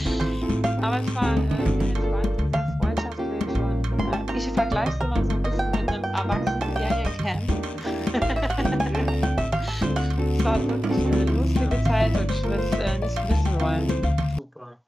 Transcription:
0.05 A1 C4 E4 F4 A4, high timbale, short guiro
0.20 C5, high conga, low conga, high timbale, long guiro
0.35 high conga
0.42 C4 E4 F4 A4
0.49 A1, high conga, high timbale, short guiro
0.64 F5, high conga, high timbale, short guiro
0.77 C4 D#4 G4 A4, high conga, long guiro
0.93 high conga, high timbale
1.08 high conga, high timbale, short guiro
1.22 D2 C4 D#4 G4 A4, high conga, short guiro
1.37 high conga, high timbale, long guiro
1.51 A1, low conga, high timbale
1.58 C4 D4 F#4 A4
1.65 G1, low conga, low timbale, short guiro
1.80 low conga, low timbale, short guiro
1.95 A#3 D4 F4 A4, high conga, high timbale
2.02 A#3 D4 F4 A4
2.10 high conga
2.24 high conga, high timbale, low timbale
2.38 D2, high conga, high timbale
2.53 F5, high conga, low conga, high timbale
2.68 high conga, low conga
2.82 D#2 A#3 D4 F4 A4, high conga, high timbale, low timbale
2.97 A#5, high conga, high timbale
3.12 high conga, high timbale
3.18 A#3 C#4 F4 G4
3.27 high conga
3.41 high conga, high timbale, low timbale
3.47 A#3 C#4 F4 G4
3.55 A#1, high conga, high timbale
3.71 high conga
3.84 high conga, high timbale
3.91 A#3 C#4 F4 A#4
3.98 G#1 C6, high conga, low timbale
4.06 A#3 C#4 F4 G4
4.13 A5, high conga, high timbale
4.27 A#3 C4 D#4 F4 A#5, high conga, high timbale
4.35 A#3 C4 D#4 F4
4.43 high conga
4.57 F5, high conga, high timbale, low timbale
4.71 C2 D5, high conga, high timbale
4.86 D#5, high conga, low conga, high timbale
5.01 A#4, high conga, low conga
5.15 G1 A#3 C4 D#4 F4, high conga, high timbale, low timbale
5.30 high conga, high timbale
5.44 D#5, high timbale
5.51 A#3 B3 D#4 F4
5.59 G5, high conga
5.73 A#5, high conga, high timbale, low timbale
5.80 A#3 B3 D#4 F4
5.88 G2 G#5, high conga, high timbale
6.03 G5, high conga
6.17 A#4, high conga, high timbale
6.24 A#3 B3 D#4 F4
6.32 C2 D#5, high conga, low timbale
6.39 A#3 B3 D#4 F4
6.47 G5, high conga, high timbale
6.60 A#3 D4 D#4 G4 A5, high timbale, long guiro
6.67 A#3 D4 D#4 G4
6.76 G5, high conga
6.90 F5, high conga, high timbale, low timbale, short guiro
7.04 G2 D#5, high conga, high timbale, short guiro
7.19 high conga, low conga, high timbale, long guiro
7.34 high conga, low conga
7.48 E2 A#3 D4 D#4 G4, high conga, high timbale, low timbale, short guiro
7.63 high timbale, short guiro
7.78 high conga, high timbale, long guiro
7.84 A#3 D4 E4 G4
7.93 high conga
8.07 high conga, high timbale, low timbale, short guiro
8.14 A#3 D4 E4 G4
8.21 A1 F5, high conga, high timbale, short guiro
8.36 E5, high conga, long guiro
8.50 F#5, high conga, high timbale
8.57 B3 C#4 E4 G4
8.65 D2 G5, high conga, low timbale, short guiro
8.72 B3 C#4 E4 G4
8.80 G#5, high conga, high timbale, short guiro
8.94 C4 D4 F4 A4 A5, high conga, high timbale, long guiro
9.01 C4 D4 F4 A4
9.08 A#5, high conga
9.23 G5, high conga, high timbale, low timbale, short guiro
9.38 A1 E5, high conga, high timbale, short guiro
9.52 F5, high conga, low conga, high timbale, long guiro
9.67 A4, high conga
9.81 D2 C4 D4 F4 A4 C5, high conga, high timbale, low timbale, short guiro
9.96 F#5, high timbale, short guiro
10.10 high conga, high timbale, long guiro
10.17 C4 D4 F#4 A4
10.25 high conga
10.39 high conga, high timbale, low timbale, short guiro
10.46 C4 D4 F#4 A4
10.54 A1, high conga, high timbale, short guiro
10.68 high conga, high timbale, long guiro
10.83 high conga, low timbale
10.90 C4 D4 F#4 A4
10.97 D2, high conga, short guiro
11.04 C4 D4 F#4 A4
11.12 high conga, low timbale, short guiro
11.27 F3 C4 E4, high timbale, long guiro
11.41 high conga
11.56 G5, high conga, high timbale, low timbale, short guiro
11.71 A1 E5, high conga, high timbale, short guiro
11.85 F5, high conga, low conga, high timbale, long guiro
12.00 F3 C4 E4 E5, high conga, low conga
12.14 G1 D5, high conga, high timbale, low timbale, short guiro
12.29 C5, high conga, high timbale, short guiro
12.43 A3 A#3 F4 A#4, high conga, high timbale, long guiro
12.58 C5, high conga
12.72 E5, high conga, high timbale, low timbale, short guiro
12.87 A#1 C#5, high conga, high timbale, short guiro
13.02 D5, high conga, long guiro
13.16 F5, high conga, high timbale
13.30 D2 A5, high conga, low timbale, short guiro
13.45 G5, high conga, high timbale, short guiro
13.56 F3 E5, high conga, high timbale, long guiro
13.60 C4 E4 F5
13.75 A4, high conga
13.89 C5, high conga, high timbale, low timbale, short guiro
14.03 D2 F5, high conga, high timbale, short guiro
14.18 high conga, low conga, high timbale, long guiro
14.32 high conga

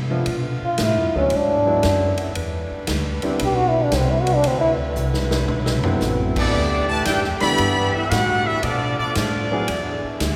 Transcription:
Already playing: C3 D3 E3 B3 E4
0.10 F3 A3 B3 D4 F4
0.26 B2 D3 A3 B3 F4, ride
0.62 F4, muted upright bass stroke
0.78 A2, snare, hi-hat pedal, ride
0.83 E4
0.97 F2
1.15 D2 F#3 G#3 B3 C#4 D4 E4
1.30 G#2 D3 G#3 B3 E4, ride
1.36 D4
1.66 F#3 G#3 B3 D4 E4
1.83 F#2, snare, hi-hat pedal, ride
2.18 ride
2.34 E2 D3 G3 D4 B4, ride
2.71 muted upright bass stroke
2.87 D2, snare, hi-hat pedal, ride
3.22 G3 B3 C4 D4 E4, muted upright bass stroke, ride
3.39 B1, ride
3.44 G4
3.56 F#4
3.69 E4
3.84 D4
3.92 C2, snare, hi-hat pedal, ride
3.97 C4
4.10 E4
4.21 F#4
4.27 ride
4.35 D4
4.42 D2 F#3 E4, ride
4.47 C4
4.61 E4
4.96 C2, hi-hat pedal
5.14 snare
5.31 snare
5.48 B1, mid tom
5.66 snare
5.83 F#3 A3 B3 C4 E4, muted upright bass stroke, floor tom
6.00 A1, snare, hi-hat pedal
6.36 E3 B3 D4 E4 A4 D5, kick, crash
6.53 D2 E3 A3 B3 G4
6.88 D3 E3 A3 E4 B4 D5 A5
7.05 F#2 D4 E4 G4 B4 D5 G5, snare, hi-hat pedal, ride
7.23 E2, snare
7.40 D2 D3 E3 G3 A3 B3 D4 E4 A4 D5 E5 B5, snare, ride
7.58 G2, ride
7.92 E3 B3 D4 E4 A4 B4 E5, muted upright bass stroke
8.08 A2 D4 F#4 G4 B4 F#5, snare, hi-hat pedal, ride
8.44 E3 B3 D4 E4 A4 B4 E5
8.61 B2 D3 F3 A3 B3 D4 F4 A4 D5, ride
8.96 F3 A3 B3 D4 F4 A4 D5, muted upright bass stroke
9.12 F3 A3 D4, hi-hat pedal, ride
9.16 A2 B3 F4 A4 D5, snare
9.51 F#3 B3 D4 E4 G#4
9.68 E2 G#3 E4, ride
10.04 muted upright bass stroke
10.20 D2, snare, hi-hat pedal, ride

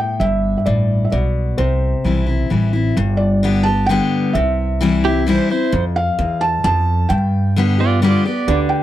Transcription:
Already playing: A2 G5
0.20 G1 G2 E5
0.58 E5
0.66 A1 A2 D5
1.05 E5
1.12 B1 B2 D5
1.58 C2 C3 C5
2.04 B1 E3 G3 C4 E4
2.26 C4 E4
2.50 A1 E3 G3 C4 E4
2.73 C4 E4
2.97 G1 G2
3.17 D5
3.43 D3 G3 B3 G4
3.63 G4 A5
3.68 B3
3.86 D3 G3 B3 G5
3.91 G4
4.33 C2 C3 E5
4.81 E3 G3 C4 E4
5.04 C4 E4 G4
5.26 E3 G3 C4 E4 C5
5.50 C4 E4 C5
5.72 F2
5.96 F5
6.19 E2
6.41 A5
6.64 F2 A5
7.09 G2 G5
7.56 D3 G3 B3 G4
7.78 B3 F4 G4 D5
8.02 D3 G3 B3 F4 G4 D5
8.26 B3 G4 D5
8.48 D2 D3 D4 G4 B4 D5
8.69 G5

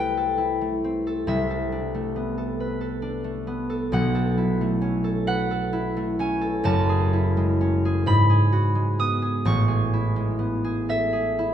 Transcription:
Already playing: C2 C3 A3 C4 E4 A4 B4 G5 A5
0.17 A4
0.38 E4
0.61 A3
0.84 C4
1.07 A4
1.27 C2 C3 E5
1.50 A4
1.72 D4
1.94 A3
2.16 B3
2.38 A4
2.60 B4
2.81 A4
3.02 D4
3.24 A3
3.47 B3
3.70 A4
3.92 B1 B2 F#5
4.15 A4
4.38 E4
4.61 A3
4.81 C#4
5.04 A4
5.27 B4 F#5
5.51 A4
5.73 E4
5.97 A3
6.19 C#4 G#5
6.41 A4
6.64 F#1 F#2 A5
6.89 G#4
7.13 E4
7.37 G#3
7.61 C#4
7.85 G#4
8.06 G#2 B5
8.30 G#4
8.52 F#4
8.75 G#3
8.99 B3 D#6
9.22 G#4
9.45 A1 A2 C#6
9.68 G#4
9.93 E4
10.16 G#3
10.39 B3
10.64 G#4
10.89 A4 E5
11.13 G#4
11.39 E4

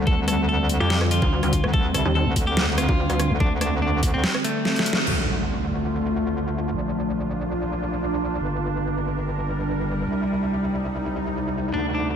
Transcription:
Already playing: D2 D3 G3 C4
0.07 A4, kick
0.28 A4, cross-stick, closed hi-hat
0.49 A4
0.69 closed hi-hat
0.80 F2 G4
0.90 snare
1.01 cross-stick
1.11 F4, closed hi-hat
1.22 D2, kick
1.43 D2, cross-stick, closed hi-hat
1.53 kick, closed hi-hat
1.64 D2, cross-stick
1.74 D2 A4, kick
1.94 C2 A4, cross-stick, closed hi-hat
2.05 D#2
2.15 A4
2.26 D2
2.36 kick, closed hi-hat
2.47 G4
2.57 snare
2.78 F4, cross-stick, closed hi-hat
2.89 D2, kick
3.10 D2, cross-stick, closed hi-hat
3.19 cross-stick, closed hi-hat
3.30 D2
3.40 D4, kick
3.61 D4, cross-stick, closed hi-hat
3.82 D4
4.03 kick, closed hi-hat
4.14 D2 C4
4.24 snare
4.35 cross-stick
4.44 A3, closed hi-hat
4.65 snare
4.76 snare, closed hi-hat
4.86 closed hi-hat
4.93 snare
5.07 D2 D3 A3 F4, crash, impact
6.74 A#1 A#3 D4 F4
8.40 G1 G3 A#4
10.07 C2 C3 D#4
11.74 D2 D3 A3 D4 F4
11.94 D4

